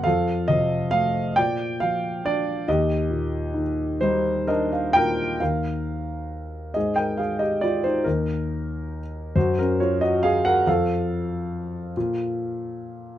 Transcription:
grand piano
0.04 F2 A4 F5
0.48 C3 D#5
0.91 A3 F5
1.36 A#2 D5 G5
1.80 F3 F5
2.25 D4 D5
2.68 D#2 G4 D#5
3.10 A#2
3.54 D#3
4.01 G3 D#4 C5
4.47 D4 A#4 D#5
4.72 F5
4.93 A#2 A#4 G5
5.40 D#2 A#4 F5
6.74 G#2 G#4 D#5
6.96 A#4 G5
7.17 G#4 F5
7.39 G4 D#5
7.61 F4 D5
7.84 D#4 C5
8.04 D#2 D#4 A#4
9.35 F#2 F#4 C5
9.59 C#4 A#4
9.80 F4 C#5
10.01 F#4 D#5
10.23 G#4 F5
10.45 A#4 F#5
10.67 F2 A4 F5
11.97 A#2

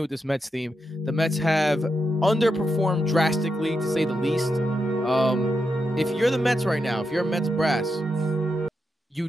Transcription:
analog synth pad
0.59 D#3 G#3 F#4 A#4
3.81 C3
7.03 D#3 G#3 F#4 A#4

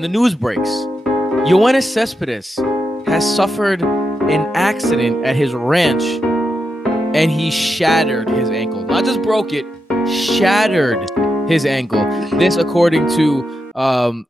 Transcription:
grand piano
0.56 C4 D#4 G#4
1.06 C4 D#4 G#4
1.31 C4 D#4 G4
1.38 G#4
2.57 C4 D#4 G4
2.64 G#4
3.07 G#3 C#4 F4 G#4
3.82 G#3 C#4 F4 G#4
4.20 G#3 C#4 F4 F#4
4.26 G#4
4.34 C5 G#5
4.59 C4 G#4
4.83 A#3 D#4 F#4 A4
4.90 A#4
5.84 A#3 D#4 F#4 A#4
6.22 A#3 D#4 F#4 A#4
6.85 A3 C4 F4 G#4
6.92 A4
7.88 A3 C4 F4 A4
8.26 A3 C4 F4 F#4
8.32 A4
8.89 A#3 C#4 F#4 A#4
9.90 A#3 C#4 F#4 A#4
10.28 A#3 C#4 F#4 A#4
10.41 A#4 F#5
10.66 F#4 D#5
10.92 F4 C#5
11.16 G#3 C#4 F4 G#4
11.93 G#3 C#4 F4 G#4
12.31 G#3 C#4 F4 F#4
12.38 G#4
12.95 A#3 D#4 F#4 A#4

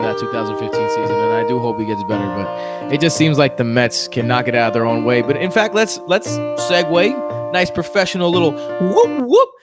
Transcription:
steel-string acoustic guitar
Already playing: D#4
0.00 D#3 G4
0.34 D#4
0.73 A#4
1.03 D#3
1.10 A#4
2.11 A#2 F3 D4 F4
2.45 F4
2.81 D4
3.15 A#2
4.20 A#2 D4
4.55 F4
4.89 D4
5.23 A#2
6.26 A#2 D4
6.58 F4
6.94 D4
7.30 A#2
8.33 A#2 D4
8.69 F4
9.03 D4

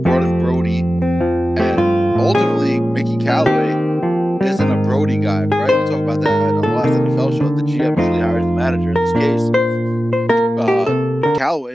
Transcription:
hollow-body jazz guitar
0.05 F2 F3 A3 C4 G4
1.02 C4
1.21 F3
1.59 A3 C4 G4
1.77 G2 F4
2.15 A2
2.34 A#2 F3 G#3 C#4 G#4
3.29 C#4
3.46 D#3 A#3 C4 G4
4.03 F3
4.41 G3
4.59 G#2 D#3 C4 D#4
5.52 G#4
5.69 D#3 C5
6.26 G#2 A#4
6.63 A#2 A4
6.84 C3 D#3 A#3 D#4
7.41 D3
7.80 D#3
7.97 F2 A3 C4 D#4 F4
8.96 A#4
9.15 A#2 A#3 D4
9.54 C5
10.13 C5
10.29 A#3 A#4
10.68 G4
10.87 C3 A4
11.23 D3 A#4

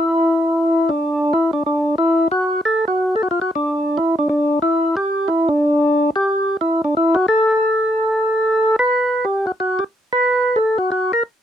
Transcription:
tonewheel organ
Already playing: E4
0.89 D4
1.33 E4
1.53 D4
1.66 D4
1.98 E4
2.32 F#4
2.65 A4
2.88 F#4
3.16 A4
3.23 F#4
3.31 F4
3.42 F#4
3.55 D4
3.97 E4
4.19 D4
4.29 D4
4.62 E4
4.97 G4
5.28 E4
5.49 D4
6.16 G4
6.61 E4
6.84 D4
6.97 E4
7.15 F#4
7.28 A4
8.79 B4
9.25 G4
9.47 F#4
9.60 F#4
9.79 G4
10.13 B4
10.56 A4
10.78 F#4
10.92 F#4
11.13 A#4

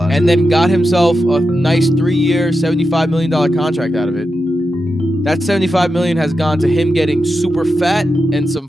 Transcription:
marimba
Already playing: G2
0.06 A#3
0.19 F4
0.33 D#4
0.45 F4
0.57 A#3
0.71 F4
0.84 F3
0.98 F4
1.10 A#3
1.23 F4
1.36 F3
1.49 C3
1.62 D4
1.75 E4
1.89 D4
1.99 E4
2.13 D4
2.27 E4
2.40 E3
2.53 E4
2.66 D4
2.80 E4
2.94 E3
3.08 D3
3.22 C4
3.36 F4
3.51 E4
3.65 F4
3.78 C4
3.92 F4
4.06 F3
4.20 F4
4.33 C4
4.47 F4
4.60 F3
4.73 G2
4.87 A#3
5.00 E4
5.14 D4
5.28 E4
5.42 A#3
5.55 E4
5.69 E3
5.81 E4
5.95 A#3
6.07 E4
6.20 E3
6.32 G2
6.45 D#4
6.59 F4
6.72 D#4
6.85 F4
6.99 D#4
7.12 F4
7.24 F3
7.37 F4
7.51 D#4
7.63 F4
7.77 F3
7.90 C3
8.03 D4
8.15 E4
8.28 D4
8.43 E4

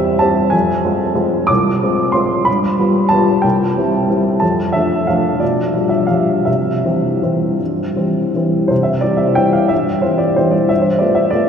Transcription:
upright piano
Already playing: E2 G3 C4 G4 E5
0.19 G3 C4 G4 A5
0.50 F2 G#5
0.85 G#3 C4 F4
1.15 G#3 C4 F4
1.47 C2 D6
1.83 G#3 C4 F4
2.12 G#3 C4 F4 C6
2.45 G2 B5
2.79 G3 B3 F4
3.09 G3 B3 F4 A5
3.42 C2 G5
3.77 G3 C4 E4
4.09 G3 C4 E4
4.40 F2 A5
4.73 F3 A3 D4 E5
5.07 F3 A3 D4 F5
5.40 B2 D5
5.73 F3 G3 D4
5.89 E5
6.07 F3 G3 D4 F5
6.45 C3 E5
6.85 E3 G3 C4
7.22 E3 G3 C4
7.60 G2
7.96 E3 G3 C4
8.35 E3 G3 C4
8.68 C3 C5
8.83 E5
9.01 E3 G3 C4 D5
9.17 E5
9.35 E3 G3 C4 G5
9.53 F5
9.68 G2 E5
10.02 E3 G3 C4 C5
10.18 D5
10.36 E3 G3 C4 C5
10.51 D5
10.69 G2 E5
10.82 C5
10.99 A3 B3 F4 D5
11.15 E5
11.30 A3 B3 F4 D5

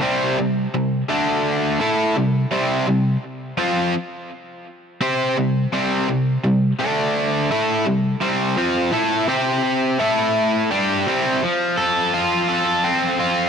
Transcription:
overdriven electric guitar
0.01 C3 G3 C4
0.39 C3 G3
0.74 C3 G3
1.09 D3 A3 D4
1.81 A3 E4 A4
2.17 C3 G3
2.51 C3 G3 C4
2.88 C3 G3
3.58 F3 C4 F4
5.01 C4 G4 C5
5.37 C3 G3
5.73 C3 G3 C4
6.09 C3 G3
6.44 C3 G3
6.79 D3 A3 D4
7.51 A3 E4 A4
7.86 C3 G3
8.21 C3 G3 C4
8.57 F3 C4 F4
8.92 A3 E4 A4
9.28 C4 G4 C5
9.99 A3 E4 A4
10.71 G3 D4 G4
11.07 C3 G3 C4
11.43 F3
11.77 A4
12.14 F4
12.48 A4
12.84 C4
13.20 F4

